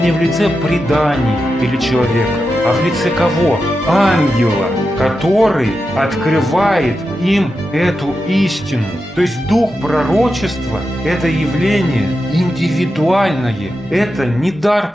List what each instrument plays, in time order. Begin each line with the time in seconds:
Already playing: cello section E3, viola section G3, french horn section E4, violin section E5
0.01 double bass section C2, tuba C2, violin section E5
0.22 tuba C2, double bass section C2, cello section E3, viola section G3, french horn section E4, violin section E5
0.45 double bass section C2, tuba C2, violin section E5
0.67 tuba C2, double bass section C2, cello section D3, viola section F3, french horn section D4, violin section D5 E5
0.82 cello section C3, viola section E3, french horn section C4, violin section C5
0.90 tuba C2, double bass section C2, violin section E5
0.96 cello section D3, viola section F3, french horn section D4, violin section D5
1.11 tuba C2, double bass section C2, cello section C3, viola section E3, french horn section C4, violin section C5 E5
1.35 tuba C2, double bass section C2, violin section E5
1.58 double bass section C2, tuba C2, violin section E5
1.79 double bass section C2, tuba C2, cello section G3, viola section A#3, french horn section G4, violin section E5 G5
1.92 cello section A3, viola section C4, french horn section A4, violin section A5
2.02 double bass section G1, tuba G1, cello section A#3, viola section D4, french horn section A#4, violin section D5 A#5
2.26 double bass section G1, tuba G1, violin section D5
2.47 tuba G1, double bass section G1, cello section C4, viola section E4, french horn section C5, violin section D5 C6
2.71 tuba G1, double bass section G1, violin section D5
2.92 double bass section G1, tuba G1, cello section A#3, viola section D4, french horn section A#4, violin section D5 A#5
3.16 tuba G1, double bass section G1, violin section D5
3.38 tuba G1, double bass section G1, violin section D5
3.60 double bass section G1, tuba G1, cello section D4, viola section F4, french horn section D5, violin section D5 D6
3.82 double bass section G1, tuba G1, cello section C4, viola section E4, french horn section C5, violin section D5 C6
4.06 double bass section G1, tuba G1, violin section D5
4.29 tuba G1, double bass section G1, violin section D5
4.50 tuba G1, double bass section G1, cello section A#3, viola section D4, french horn section A#4, violin section D5 A#5
4.73 double bass section G1, tuba G1, cello section G3, viola section A#3, french horn section G4, violin section D5 G5
4.96 double bass section G1, tuba G1, violin section D5
5.17 tuba G1, double bass section G1, cello section G3, viola section A#3, french horn section G4, violin section D5 G5
5.40 tuba G1, double bass section G1, violin section D5
5.63 tuba G1, double bass section G1, cello section A#3, viola section D4, french horn section A#4, violin section D5 A#5
5.86 tuba G1, double bass section G1, violin section D5
6.10 tuba G1, double bass section G1, cello section A3, viola section C4, french horn section A4, violin section D5 A5
6.34 tuba G1, double bass section G1, violin section D5
6.45 cello section G3, viola section A#3, french horn section G4, violin section G5
6.55 tuba G1, double bass section G1, cello section E3, viola section G3, french horn section E4, violin section D5 E5
6.82 tuba G1, double bass section G1, violin section D5
7.06 tuba G1, double bass section G1, cello section D3, viola section G3, french horn section D4, violin section D5
7.31 tuba G1, double bass section G1, violin section D5
7.43 cello section C3, viola section E3, french horn section C4, violin section C5
7.56 tuba G1, double bass section G1, cello section D3, viola section G3, french horn section D4, violin section D5
7.82 double bass section G1, tuba G1, violin section D5
8.08 double bass section G1, tuba G1, violin section A#4
8.35 double bass section G1, tuba G1
8.60 double bass section G1, tuba G1, violin section D5
8.82 violin section E5
8.88 double bass section G1, tuba G1
8.98 violin section F5
9.15 double bass section G1, tuba G1, violin section G5
9.43 double bass section G1, tuba G1
9.72 double bass section C2, tuba C2, timpani C3, french horn section C4, viola section C4, cello section C4, violin section C5 E5
9.81 timpani C3
9.89 timpani C3
9.97 timpani C3
10.04 timpani C3
10.12 timpani C3
10.21 timpani C3
10.28 timpani C3
10.36 timpani C3
10.44 timpani C3
10.51 timpani C3
10.58 timpani C3
10.66 timpani C3
10.73 timpani C3
10.80 timpani C3
10.88 timpani C3
10.96 timpani C3
11.04 timpani C3
11.12 timpani C3
11.19 timpani C3
11.27 timpani C3
11.35 timpani C3
11.42 timpani C3
11.50 timpani C3
11.58 timpani C3
11.66 timpani C3
11.74 timpani C3
11.82 timpani C3
11.89 timpani C3
11.97 timpani C3
12.04 timpani C3
12.12 timpani C3
12.20 timpani C3
12.27 timpani C3
12.35 timpani C3
12.43 timpani C3
12.51 timpani C3
12.58 timpani C3
12.66 timpani C3
12.73 timpani C3
12.80 timpani C3
12.88 timpani C3
12.96 timpani C3
13.03 timpani C3
13.11 timpani C3
13.17 timpani C3
13.25 timpani C3
13.32 timpani C3
13.39 timpani C3
13.47 timpani C3
13.54 timpani C3
13.62 timpani C3
13.69 timpani C3
13.78 timpani C3
13.85 timpani C3
13.92 timpani C3
14.00 timpani C3
14.07 timpani C3
14.16 timpani C3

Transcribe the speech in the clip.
не в лице преданий или человека, а в лице кого? Ангела, который открывает им эту истину. То есть дух пророчества– это явление индивидуальное. Это не дар